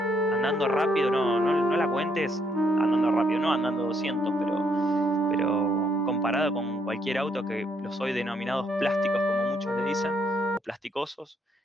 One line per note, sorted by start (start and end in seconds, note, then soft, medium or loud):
0.00 10.57 G3 soft
0.00 0.56 A4 medium
0.54 0.72 G#4 medium
0.72 1.25 G4 medium
1.24 2.22 F4 medium
2.55 4.05 D#4 medium
4.05 4.17 D#4 medium
4.16 6.68 D4 medium
8.69 9.58 D5 medium
9.64 10.57 A#4 medium